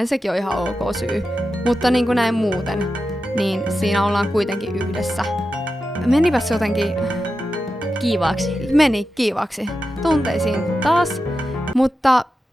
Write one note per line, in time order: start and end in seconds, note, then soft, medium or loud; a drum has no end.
0.39 0.68 G#4 medium
0.51 0.92 A#1 medium
0.51 0.64 F3 medium
0.51 0.64 F4 medium
0.51 high conga soft
0.51 high timbale medium
0.66 0.90 G#3 medium
0.66 0.90 G#4 medium
0.66 0.94 A#4 medium
0.66 high conga soft
0.66 high timbale medium
0.81 high conga medium
0.95 1.35 F2 medium
0.95 1.18 A#3 medium
0.95 1.19 A#4 medium
0.95 1.25 C5 medium
0.95 high timbale medium
1.09 high conga soft
1.09 high timbale medium
1.23 1.47 F4 medium
1.23 1.51 C#5 medium
1.23 1.47 F5 medium
1.23 high conga soft
1.38 2.04 D#2 medium
1.38 high conga medium
1.38 high timbale medium
1.52 1.75 A#3 medium
1.52 1.76 A#4 medium
1.52 1.82 A#4 medium
1.52 high conga medium
1.66 high timbale medium
1.81 1.93 F#3 medium
1.81 1.93 F#4 medium
1.81 2.67 G#4 medium
1.81 high timbale medium
1.95 2.07 A#3 medium
1.95 2.07 A#4 medium
1.95 high conga medium
1.95 high timbale medium
2.09 2.49 G#2 medium
2.09 2.33 F#3 medium
2.09 2.33 F#4 medium
2.09 high conga soft
2.23 high conga soft
2.23 high timbale medium
2.37 2.61 D#3 medium
2.37 2.61 D#4 medium
2.37 high conga soft
2.52 3.18 C#2 medium
2.52 high conga medium
2.52 high timbale medium
2.66 2.78 G#3 medium
2.66 2.78 G#4 medium
2.66 2.97 G#4 medium
2.66 high conga soft
2.66 high timbale medium
2.80 2.92 F3 medium
2.80 2.93 F4 medium
2.80 high conga soft
2.80 high timbale medium
2.94 3.18 G#3 medium
2.94 3.18 G#4 medium
2.94 3.22 A#4 medium
2.94 high conga soft
2.94 high timbale medium
3.09 high conga medium
3.23 3.63 G#2 medium
3.23 3.47 C4 medium
3.23 3.47 C5 medium
3.23 3.54 C5 medium
3.23 high timbale medium
3.38 high conga soft
3.38 high timbale medium
3.52 3.76 F4 medium
3.52 3.79 C#5 medium
3.52 3.76 F5 medium
3.52 high conga soft
3.66 4.32 F#2 medium
3.66 high conga medium
3.66 high timbale medium
3.66 low timbale medium
3.80 4.04 C#4 medium
3.80 4.08 A#4 loud
3.80 4.04 C#5 medium
3.80 high conga medium
3.95 high conga soft
3.95 high timbale medium
4.09 4.21 A#3 medium
4.09 4.92 G#4 medium
4.09 4.21 A#4 medium
4.09 high conga soft
4.09 high timbale medium
4.23 4.35 C#4 medium
4.23 4.35 C#5 medium
4.23 high conga medium
4.23 high timbale medium
4.37 4.65 A#2 medium
4.37 4.61 A#3 medium
4.37 4.61 A#4 medium
4.37 high conga soft
4.52 high conga soft
4.52 high timbale medium
4.66 4.80 F#2 medium
4.66 4.90 F#3 medium
4.66 4.90 F#4 medium
4.66 high conga soft
4.80 5.47 F2 medium
4.80 high conga medium
4.80 high timbale medium
4.80 low timbale medium
4.95 5.07 G#3 medium
4.95 5.07 G#4 medium
4.95 5.25 C5 medium
4.95 high timbale medium
5.09 5.21 F3 medium
5.09 5.21 F4 medium
5.09 high timbale medium
5.23 5.47 G#3 medium
5.23 5.47 G#4 medium
5.23 5.54 G#5 medium
5.23 high conga soft
5.23 high timbale medium
5.38 high conga loud
5.52 5.93 C3 medium
5.52 5.76 C4 medium
5.52 5.76 C5 medium
5.52 5.83 F5 loud
5.52 high timbale medium
5.67 high conga soft
5.67 high timbale medium
5.81 6.04 F4 medium
5.81 6.09 D#5 medium
5.81 6.05 F5 medium
5.81 high conga soft
5.95 6.62 F2 medium
5.95 high conga medium
5.95 high timbale medium
5.95 low timbale medium
6.10 6.33 C#4 medium
6.10 6.34 C#5 medium
6.10 6.40 F5 medium
6.10 high conga medium
6.24 high conga soft
6.24 high timbale medium
6.38 6.50 A3 medium
6.38 6.51 A4 medium
6.38 6.66 D#5 medium
6.38 high conga soft
6.38 high timbale medium
6.53 6.65 C#4 medium
6.53 6.65 C#5 medium
6.53 high conga medium
6.53 high timbale medium
6.67 6.94 F2 medium
6.67 6.91 A3 medium
6.67 6.91 A4 medium
6.67 7.21 C#5 medium
6.67 high conga soft
6.82 high conga soft
6.82 high timbale medium
6.96 7.09 G#2 medium
6.96 7.19 F3 medium
6.96 7.20 F4 medium
6.96 high conga soft
7.10 7.76 A#2 medium
7.10 high conga medium
7.10 high timbale medium
7.25 7.37 G#3 medium
7.25 7.37 G#4 medium
7.25 7.55 G#4 medium
7.25 high conga soft
7.25 high timbale medium
7.39 7.51 F3 medium
7.39 7.51 F4 medium
7.39 high conga soft
7.39 high timbale medium
7.53 7.77 G#3 medium
7.53 7.77 G#4 medium
7.53 7.83 A#4 medium
7.53 high conga soft
7.53 high timbale medium
7.68 high conga medium
7.81 8.22 G2 medium
7.81 8.06 D4 medium
7.81 8.41 C#5 medium
7.81 8.06 D5 medium
7.81 high timbale medium
7.96 high conga soft
7.96 high timbale medium
8.11 8.34 F4 medium
8.11 8.34 F5 medium
8.11 high conga soft
8.25 8.91 C2 medium
8.25 high conga medium
8.25 high timbale medium
8.25 low timbale medium
8.39 8.51 A#3 medium
8.39 8.51 A#4 medium
8.39 8.55 B4 medium
8.39 high conga medium
8.54 8.69 C5 medium
8.69 8.95 A#4 medium
9.67 10.08 A#1 medium
9.67 9.91 C#3 medium
9.67 9.92 C#4 medium
9.67 9.92 C#5 medium
9.67 high conga soft
9.67 high timbale medium
9.82 high conga soft
9.82 high timbale medium
9.96 10.09 F3 medium
9.96 10.09 F4 medium
9.96 10.27 G#4 medium
9.96 10.09 G#4 medium
9.96 high conga medium
10.11 10.51 F2 medium
10.11 10.34 C#3 medium
10.11 10.34 C#4 medium
10.11 10.35 C#5 medium
10.11 high timbale medium
10.25 10.55 C#5 loud
10.25 high conga soft
10.25 low conga medium
10.25 high timbale medium
10.40 10.63 F3 medium
10.40 10.63 F4 medium
10.40 10.63 G#4 medium
10.40 high conga soft
10.54 11.20 G#2 medium
10.54 10.84 C5 medium
10.54 high conga medium
10.54 high timbale medium
10.54 low timbale medium
10.68 10.92 B2 medium
10.68 10.92 B3 medium
10.68 10.92 B4 medium
10.68 high conga medium
10.82 10.90 A#4 medium
10.82 high conga soft
10.82 high timbale loud
10.96 11.20 D#3 medium
10.96 11.20 D#4 medium
10.96 11.21 F#4 medium
10.96 11.51 G#4 medium
10.96 high conga soft
10.96 high timbale medium
11.10 high conga medium
11.10 high timbale medium
11.25 11.65 C#2 medium
11.25 11.49 B2 medium
11.25 11.49 B3 medium
11.25 11.49 B4 medium
11.25 high conga soft
11.39 high conga soft
11.39 high timbale medium
11.54 11.73 F3 medium
11.54 11.73 F4 medium
11.54 11.73 G#4 medium
11.54 high conga soft
11.68 11.73 D#2 medium
11.68 high conga medium
11.68 high timbale medium
11.68 low timbale medium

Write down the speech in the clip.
niin sekin on ihan ok syy. Mutta niin kuin näin muuten, niin siinä ollaan kuitenkin yhdessä. Menipä se jotenkin... Kiivaaksi. Meni kiivaksi. Tunteisiin taas. Mutta